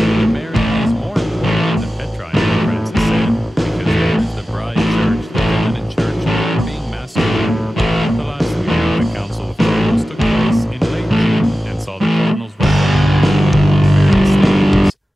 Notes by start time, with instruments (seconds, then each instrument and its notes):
Already playing: picked electric bass A1, distorted electric guitar A2 E3 A3
0.54 picked electric bass A1, distorted electric guitar A2 E3 A3, kick, open hi-hat
0.86 picked electric bass A1
1.16 picked electric bass A1, snare, open hi-hat
1.32 snare
1.44 distorted electric guitar A2 E3 A3
1.76 picked electric bass A1, open hi-hat
2.34 picked electric bass G1, distorted electric guitar A2 E3 A3, snare, open hi-hat
2.67 picked electric bass A2
2.95 picked electric bass A1, distorted electric guitar A2 E3 A3, kick, open hi-hat
3.27 picked electric bass A1
3.57 picked electric bass A1, snare, open hi-hat
3.72 snare
3.86 picked electric bass E1, distorted electric guitar A2 E3 A3
4.18 picked electric bass A1, open hi-hat
4.48 picked electric bass A1
4.76 picked electric bass A1, distorted electric guitar A2 E3 A3, snare, open hi-hat
5.35 picked electric bass A1, distorted electric guitar A2 E3 A3, kick, open hi-hat
5.69 picked electric bass A1
5.98 picked electric bass A1, snare, open hi-hat
6.26 distorted electric guitar A2 E3 A3
6.58 picked electric bass A1, open hi-hat
7.16 picked electric bass G1, distorted electric guitar A2 E3 A3, snare, open hi-hat
7.48 picked electric bass A2
7.77 picked electric bass A1, distorted electric guitar A2 E3 A3, kick, open hi-hat
8.09 picked electric bass A1
8.40 picked electric bass A1, snare, open hi-hat
8.57 snare
8.68 picked electric bass E1, distorted electric guitar A2 E3 A3
8.99 picked electric bass A1, open hi-hat
9.30 picked electric bass A1
9.59 picked electric bass A1, distorted electric guitar A2 E3 A3, snare, open hi-hat
10.19 picked electric bass A1, distorted electric guitar A2 E3 A3, kick, open hi-hat
10.50 picked electric bass A1
10.81 picked electric bass A1, snare, open hi-hat
11.11 distorted electric guitar A2 E3 A3
11.41 picked electric bass A1, open hi-hat
12.01 distorted electric guitar A2 E3 A3
12.61 picked electric bass G1, distorted electric guitar G2 D3, kick, crash
12.65 distorted electric guitar G3
12.94 picked electric bass B1
13.22 picked electric bass G1, snare, open hi-hat
13.53 picked electric bass G1, kick
13.82 picked electric bass G1, open hi-hat
14.10 picked electric bass B1, distorted electric guitar D3 G3, kick
14.15 distorted electric guitar G2
14.41 picked electric bass G1, distorted electric guitar G2 D3, snare, open hi-hat
14.45 distorted electric guitar G3
14.73 picked electric bass E1, kick